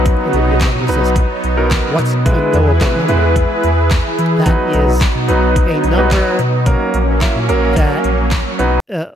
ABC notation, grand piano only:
X:1
M:4/4
L:1/16
Q:1/4=109
K:B
V:1 name="Grand piano"
[F,B,DB]4 z2 [F,B,DB]3 z2 [F,B,DA]3 z2 | [G,B,EB]2 z2 [G,B,EB] z [G,B,EB]4 z6 | [F,B,DB]3 z3 [F,B,DB]3 z2 [F,B,DB]3 z2 | [F,A,CA]2 z2 [F,A,CE] z [F,A,CA]4 z4 [F,B,DB]2 |]